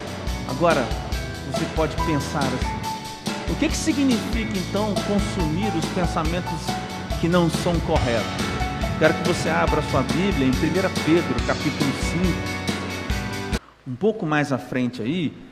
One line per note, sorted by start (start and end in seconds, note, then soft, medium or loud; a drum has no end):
0.00 0.50 B2 medium
0.00 0.26 F#3 medium
0.00 0.27 F#3 medium
0.00 0.26 B3 medium
0.00 0.28 D4 medium
0.00 0.27 F#4 medium
0.00 0.23 D5 medium
0.06 0.26 F#2 medium
0.06 0.91 A3 medium
0.06 snare soft
0.06 closed hi-hat medium
0.26 0.85 B1 medium
0.26 1.11 B2 medium
0.26 0.68 F#3 medium
0.26 1.11 B3 medium
0.26 1.13 D4 medium
0.26 1.12 F#4 medium
0.26 0.50 A5 medium
0.26 kick medium
0.26 closed hi-hat medium
0.49 1.17 D4 medium
0.49 0.71 B5 medium
0.49 closed hi-hat medium
0.69 1.13 F#3 medium
0.69 0.93 G5 medium
0.69 snare loud
0.69 closed hi-hat medium
0.69 tambourine loud
0.91 1.11 D2 medium
0.91 1.14 A3 medium
0.91 1.14 F#5 medium
0.91 kick medium
0.91 closed hi-hat medium
1.12 1.70 E2 loud
1.12 1.53 E3 medium
1.12 1.97 B3 medium
1.12 1.98 E4 medium
1.12 1.98 G4 medium
1.12 1.44 E5 medium
1.12 kick loud
1.12 closed hi-hat loud
1.34 1.75 B3 medium
1.34 closed hi-hat medium
1.54 1.97 E3 medium
1.54 1.99 E5 medium
1.54 snare medium
1.54 closed hi-hat medium
1.54 tambourine loud
1.76 1.96 E2 medium
1.76 2.63 B3 medium
1.76 kick medium
1.76 snare soft
1.76 closed hi-hat medium
1.97 2.56 E2 medium
1.97 2.40 E3 medium
1.97 2.61 B3 medium
1.97 2.62 E4 medium
1.97 2.62 G4 medium
1.97 2.39 B5 loud
1.97 kick medium
1.97 closed hi-hat medium
2.20 2.63 D4 medium
2.20 snare soft
2.20 closed hi-hat medium
2.41 2.62 E3 medium
2.41 snare loud
2.41 closed hi-hat medium
2.41 tambourine loud
2.61 2.81 F#2 medium
2.61 2.81 F#3 medium
2.61 3.48 A3 loud
2.61 3.47 D4 loud
2.61 3.46 F#4 medium
2.61 2.83 A5 medium
2.61 kick loud
2.61 closed hi-hat medium
2.82 3.24 F#3 medium
2.82 3.45 A5 medium
2.82 closed hi-hat medium
3.05 3.47 A3 medium
3.05 closed hi-hat medium
3.25 3.68 F#3 medium
3.25 3.71 D5 medium
3.25 snare loud
3.25 closed hi-hat medium
3.25 tambourine loud
3.47 3.67 A1 medium
3.47 4.32 F#3 medium
3.47 5.20 A3 medium
3.47 4.33 D4 medium
3.47 4.32 F#4 medium
3.47 kick medium
3.47 closed hi-hat medium
3.69 4.27 F#2 medium
3.69 4.11 F#3 medium
3.69 4.14 F#5 medium
3.69 kick medium
3.69 closed hi-hat medium
3.90 4.34 D4 medium
3.90 snare soft
3.90 closed hi-hat medium
4.11 4.34 F#3 medium
4.11 4.83 E5 medium
4.11 snare loud
4.11 closed hi-hat loud
4.11 tambourine loud
4.32 4.52 A1 medium
4.32 4.54 A2 medium
4.32 5.18 E3 loud
4.32 5.20 A3 loud
4.32 5.18 C#4 medium
4.32 5.17 E4 loud
4.32 kick loud
4.32 closed hi-hat medium
4.54 5.13 A1 loud
4.54 5.62 A2 medium
4.54 closed hi-hat loud
4.76 4.98 E3 medium
4.76 closed hi-hat medium
4.96 5.41 E3 medium
4.96 5.37 E5 medium
4.96 snare loud
4.96 closed hi-hat medium
4.96 tambourine loud
5.19 5.38 A1 medium
5.19 6.05 A2 medium
5.19 6.04 E3 medium
5.19 6.03 A3 medium
5.19 6.04 C#4 medium
5.19 6.03 E4 medium
5.19 kick medium
5.19 snare soft
5.19 closed hi-hat medium
5.39 5.98 A1 medium
5.39 5.81 E3 medium
5.39 5.62 A5 loud
5.39 kick medium
5.39 closed hi-hat medium
5.62 6.27 C#4 medium
5.62 6.02 G5 medium
5.62 snare soft
5.62 closed hi-hat medium
5.82 6.24 E3 medium
5.82 snare loud
5.82 closed hi-hat medium
5.82 tambourine loud
6.03 6.14 A2 medium
6.03 6.28 A3 medium
6.03 6.48 F#5 medium
6.03 kick medium
6.03 closed hi-hat medium
6.25 6.83 B1 loud
6.25 7.10 B2 medium
6.25 7.09 F#3 medium
6.25 7.10 B3 medium
6.25 7.10 D4 medium
6.25 kick loud
6.25 closed hi-hat loud
6.46 6.65 F#3 medium
6.46 6.67 A5 medium
6.46 closed hi-hat medium
6.66 7.10 F#3 medium
6.66 7.08 F#5 medium
6.66 snare loud
6.66 closed hi-hat medium
6.66 tambourine loud
6.89 7.09 F#2 medium
6.89 7.11 A3 medium
6.89 closed hi-hat medium
7.10 7.68 D2 medium
7.10 7.95 D3 medium
7.10 7.93 F#3 medium
7.10 7.93 A3 medium
7.10 7.95 D4 loud
7.10 7.72 E5 medium
7.10 kick medium
7.10 closed hi-hat medium
7.31 7.96 D4 medium
7.31 closed hi-hat medium
7.53 7.95 E3 medium
7.53 snare loud
7.53 closed hi-hat medium
7.53 tambourine loud
7.74 7.94 D2 medium
7.74 7.95 A3 medium
7.74 kick medium
7.74 closed hi-hat medium
7.94 8.19 F#2 medium
7.94 8.54 F#2 loud
7.94 8.18 C#3 loud
7.94 8.19 E3 loud
7.94 8.16 F#3 medium
7.94 8.19 A3 loud
7.94 8.19 C#4 loud
7.94 8.17 F#4 loud
7.94 11.35 A4 medium
7.94 8.19 A4 medium
7.94 8.59 F#5 medium
7.94 11.36 F#5 medium
7.94 11.35 E6 loud
7.94 kick loud
7.94 crash loud
8.16 8.37 F#2 medium
8.16 8.37 C#3 medium
8.16 8.39 E3 medium
8.16 8.37 F#3 medium
8.16 8.38 A3 medium
8.16 8.39 C#4 medium
8.16 8.39 F#4 medium
8.16 8.39 A4 medium
8.16 closed hi-hat medium
8.37 8.60 F#2 loud
8.37 8.59 C#3 medium
8.37 8.61 E3 loud
8.37 8.59 F#3 loud
8.37 8.60 A3 loud
8.37 8.61 C#4 loud
8.37 8.61 F#4 loud
8.37 8.61 A4 loud
8.37 snare loud
8.37 closed hi-hat loud
8.37 tambourine loud
8.50 snare soft
8.59 8.80 C#2 medium
8.59 8.80 F#2 medium
8.59 8.79 C#3 medium
8.59 8.80 E3 medium
8.59 8.79 F#3 medium
8.59 8.80 A3 loud
8.59 8.81 C#4 medium
8.59 8.80 F#4 loud
8.59 8.81 A4 medium
8.59 8.83 F#5 medium
8.59 kick medium
8.59 snare soft
8.59 closed hi-hat medium
8.80 9.01 F#2 medium
8.80 9.59 F#2 medium
8.80 9.01 C#3 loud
8.80 9.01 E3 medium
8.80 9.02 F#3 loud
8.80 9.01 A3 loud
8.80 9.02 C#4 loud
8.80 9.03 F#4 loud
8.80 9.01 A4 loud
8.80 8.88 E5 medium
8.80 kick medium
8.80 closed hi-hat medium
9.01 9.24 F#2 medium
9.01 9.23 C#3 medium
9.01 9.24 E3 medium
9.01 9.23 F#3 medium
9.01 9.24 A3 medium
9.01 9.26 C#4 medium
9.01 9.24 F#4 medium
9.01 9.24 A4 loud
9.01 9.70 F#5 medium
9.01 closed hi-hat medium
9.23 9.45 F#2 loud
9.23 9.44 C#3 loud
9.23 9.45 E3 medium
9.23 9.44 F#3 loud
9.23 9.45 A3 medium
9.23 9.46 C#4 loud
9.23 9.45 F#4 loud
9.23 9.45 A4 loud
9.23 snare loud
9.23 closed hi-hat loud
9.23 tambourine loud
9.44 9.67 F#2 loud
9.44 9.66 C#3 medium
9.44 9.67 E3 medium
9.44 9.66 F#3 loud
9.44 9.67 A3 medium
9.44 9.68 C#4 medium
9.44 9.66 F#4 medium
9.44 9.67 A4 loud
9.44 closed hi-hat medium
9.66 10.25 C#2 loud
9.66 9.88 F#2 loud
9.66 9.88 C#3 loud
9.66 9.89 E3 medium
9.66 9.87 F#3 loud
9.66 9.88 A3 loud
9.66 9.89 C#4 loud
9.66 9.88 F#4 loud
9.66 9.89 A4 loud
9.66 10.28 A5 loud
9.66 kick loud
9.66 closed hi-hat loud
9.88 10.10 F#2 medium
9.88 10.09 C#3 medium
9.88 10.09 E3 medium
9.88 10.09 F#3 loud
9.88 10.10 A3 medium
9.88 10.11 C#4 medium
9.88 10.11 F#4 loud
9.88 10.11 A4 medium
9.88 closed hi-hat medium
10.09 10.32 F#2 loud
10.09 10.32 C#3 loud
10.09 10.32 E3 loud
10.09 10.30 F#3 loud
10.09 10.32 A3 loud
10.09 10.33 C#4 loud
10.09 10.32 F#4 loud
10.09 10.33 A4 loud
10.09 snare loud
10.09 closed hi-hat loud
10.09 tambourine loud
10.31 10.51 F#2 medium
10.31 10.52 F#2 medium
10.31 10.53 C#3 medium
10.31 10.53 E3 medium
10.31 10.53 F#3 medium
10.31 10.54 A3 medium
10.31 10.54 C#4 medium
10.31 10.54 F#4 medium
10.31 10.54 A4 loud
10.31 kick medium
10.31 closed hi-hat medium
10.53 11.30 F#2 medium
10.53 10.74 F#2 loud
10.53 10.74 C#3 medium
10.53 10.74 E3 loud
10.53 10.75 F#3 loud
10.53 10.75 A3 loud
10.53 10.75 C#4 loud
10.53 10.77 F#4 loud
10.53 10.75 A4 loud
10.53 kick medium
10.53 closed hi-hat loud
10.75 10.96 F#2 medium
10.75 10.96 C#3 loud
10.75 10.97 E3 medium
10.75 10.96 F#3 medium
10.75 10.97 A3 loud
10.75 10.97 C#4 loud
10.75 10.97 F#4 loud
10.75 10.98 A4 medium
10.75 closed hi-hat medium
10.95 11.17 F#2 loud
10.95 11.17 C#3 loud
10.95 11.18 E3 medium
10.95 11.17 F#3 medium
10.95 11.19 A3 loud
10.95 11.18 C#4 loud
10.95 11.18 F#4 loud
10.95 11.18 A4 loud
10.95 snare loud
10.95 closed hi-hat loud
10.95 tambourine loud
11.17 11.38 F#2 medium
11.17 11.38 C#3 medium
11.17 11.38 E3 medium
11.17 11.37 F#3 medium
11.17 11.39 A3 medium
11.17 11.38 C#4 loud
11.17 11.39 F#4 loud
11.17 11.39 A4 loud
11.17 closed hi-hat medium
11.38 11.96 F#2 loud
11.38 11.59 F#3 medium
11.38 11.59 B3 medium
11.38 11.60 D4 loud
11.38 11.60 F#4 loud
11.38 13.09 B4 medium
11.38 11.59 C#5 loud
11.38 13.08 D5 medium
11.38 13.09 C#6 medium
11.38 kick loud
11.38 crash loud
11.59 11.80 F#3 medium
11.59 11.81 B3 medium
11.59 11.81 D4 medium
11.59 11.81 F#4 medium
11.59 11.81 C#5 medium
11.59 closed hi-hat medium
11.80 12.02 F#3 medium
11.80 12.02 B3 loud
11.80 12.03 D4 loud
11.80 12.04 F#4 loud
11.80 12.03 C#5 loud
11.80 snare loud
11.80 closed hi-hat loud
11.80 tambourine loud
11.94 snare soft
12.02 12.22 F#2 medium
12.02 12.23 F#3 medium
12.02 12.23 B3 medium
12.02 12.24 D4 medium
12.02 12.24 F#4 medium
12.02 12.25 C#5 loud
12.02 kick medium
12.02 snare soft
12.02 closed hi-hat medium
12.24 13.01 F#2 medium
12.24 12.45 F#3 medium
12.24 12.44 B3 loud
12.24 12.45 D4 loud
12.24 12.46 F#4 loud
12.24 12.45 C#5 loud
12.24 kick medium
12.24 closed hi-hat loud
12.45 12.66 F#3 medium
12.45 12.66 B3 medium
12.45 12.67 D4 medium
12.45 12.67 F#4 medium
12.45 12.67 C#5 loud
12.45 closed hi-hat medium
12.67 12.87 F#3 loud
12.67 12.87 B3 loud
12.67 12.87 D4 medium
12.67 12.88 F#4 loud
12.67 12.87 C#5 loud
12.67 snare loud
12.67 closed hi-hat medium
12.67 tambourine loud
12.88 13.09 F#3 medium
12.88 13.08 B3 loud
12.88 13.08 D4 medium
12.88 13.10 F#4 medium
12.88 13.09 C#5 loud
12.88 closed hi-hat medium
13.09 13.58 G2 medium
13.09 13.29 G3 loud
13.09 13.30 B3 loud
13.09 13.30 D4 loud
13.09 13.31 F#4 loud
13.09 13.58 G4 medium
13.09 13.30 G4 loud
13.09 13.30 B4 loud
13.09 13.58 F#5 medium
13.09 13.58 B5 loud
13.09 kick loud
13.09 closed hi-hat loud
13.30 13.51 G3 medium
13.30 13.52 B3 medium
13.30 13.52 D4 medium
13.30 13.53 F#4 medium
13.30 13.52 G4 loud
13.30 13.52 B4 medium
13.30 closed hi-hat medium
13.52 13.58 G3 loud
13.52 13.58 B3 loud
13.52 13.58 D4 loud
13.52 13.58 F#4 loud
13.52 13.58 G4 loud
13.52 13.58 B4 loud
13.52 kick medium
13.52 snare loud
13.52 closed hi-hat medium
13.52 tambourine loud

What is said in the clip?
Agora, você pode pensar assim: o que, que significa então consumir os pensamentos que não são corretos? Quero que você abra sua Bíblia em 1 Pedro, capítulo 5. Um pouco mais à frente aí,